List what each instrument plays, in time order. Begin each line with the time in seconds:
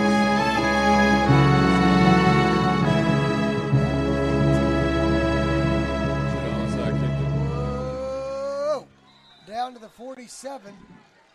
Already playing: felt piano C#2 C#3 G#3 C#4 E4, double bass section C#2, harp C#3 C#4 E4 C#5, french horn section C#3 E4, cello section G#3, violin section G#4 G#5, oboe G#4, flute C#5
0.01 timpani C#3, viola section G#3 C#4, harp E5
0.08 timpani C#3
0.16 timpani C#3, harp G#5
0.21 timpani C#3, viola section E3 E4
0.32 timpani C#3
0.37 timpani C#3, viola section G#3 C#4, cello section A3, oboe A4, violin section A4 A5, flute C#5, harp E5
0.47 timpani C#3
0.53 timpani C#3, viola section E3 E4, cello section G#3, felt piano G#3, oboe G#4, violin section G#4 G#5, flute C#5, harp C#5
0.57 felt piano C#4 E4
0.63 timpani C#3
0.74 viola section G#3 C#4
0.80 timpani C#3
0.87 timpani C#3, harp E4
0.92 timpani C#3, viola section E3 E4
1.03 timpani C#3
1.09 timpani C#3, viola section G#3 C#4, harp C#4
1.19 timpani C#3
1.26 felt piano C#2 C#3, harp C#3, timpani C#3, viola section E3 E4, cello section F#3, oboe F#4, violin section F#4 F#5, flute A4
1.34 timpani C#3
1.43 timpani C#3, harp E3, viola section G#3 C#4
1.51 timpani C#3
1.59 timpani C#3
1.63 timpani C#3, viola section E3 E4, harp E4
1.75 timpani C#3
1.83 timpani C#3, viola section G#3 C#4
1.92 timpani C#3
2.00 timpani C#3, viola section E3 E4, felt piano E3, harp C#5
2.04 felt piano C#4 E4
2.09 timpani C#3
2.18 timpani C#3, viola section C#4
2.22 viola section G#3, harp E5
2.26 timpani C#3
2.36 timpani C#3
2.41 timpani C#3, viola section E3 E4, harp G#5
2.53 timpani C#3
2.62 timpani C#3, viola section G#3 C#4, harp E5
2.72 timpani C#3
2.81 timpani C#3, viola section E3 E4, flute G#4
2.85 cello section E3, felt piano G#3 C#4 E4, oboe E4, violin section E4 E5, harp C#5
2.90 timpani C#3
2.99 timpani C#3
3.06 timpani C#3, viola section G#3 C#4, harp G#4
3.19 timpani C#3
3.27 timpani C#3, viola section E3 E4, harp E4
3.38 timpani C#3
3.48 timpani C#3, viola section G#3 C#4, harp C#4
3.57 timpani C#3
3.71 double bass section C#2, felt piano C#2, french horn section C#3 E4, timpani C#3, harp C#3, cello section E3, viola section G#3 E4, violin section E4 E5, flute C#5, oboe E5
3.79 timpani C#3, felt piano C#3, harp G#3
3.86 timpani C#3, felt piano G#3, harp C#4
3.93 timpani C#3, felt piano C#4, harp E4
3.99 timpani C#3, felt piano E4, harp C#5
4.06 timpani C#3, felt piano C#5
4.13 timpani C#3
4.20 timpani C#3
4.26 timpani C#3
4.33 timpani C#3
4.40 timpani C#3
4.46 timpani C#3
4.54 timpani C#3
4.60 timpani C#3
4.68 timpani C#3
4.74 timpani C#3
4.81 timpani C#3
4.89 timpani C#3
4.96 timpani C#3
5.03 timpani C#3
5.10 timpani C#3
5.16 timpani C#3
5.23 timpani C#3
5.30 timpani C#3
5.36 timpani C#3
5.43 timpani C#3
5.50 timpani C#3
5.57 timpani C#3
5.64 timpani C#3
5.71 timpani C#3
5.77 timpani C#3
5.84 timpani C#3
5.91 timpani C#3
5.97 timpani C#3
6.04 timpani C#3
6.12 timpani C#3
6.19 timpani C#3
6.25 timpani C#3
6.32 timpani C#3
6.39 timpani C#3
6.46 timpani C#3
6.52 timpani C#3
6.58 timpani C#3
6.65 timpani C#3
6.72 timpani C#3
6.78 timpani C#3
6.85 timpani C#3
6.92 timpani C#3
6.99 timpani C#3
7.06 timpani C#3
7.13 timpani C#3
7.20 timpani C#3
7.26 timpani C#3
7.33 timpani C#3
7.41 timpani C#3
7.48 timpani C#3
7.55 timpani C#3
7.62 timpani C#3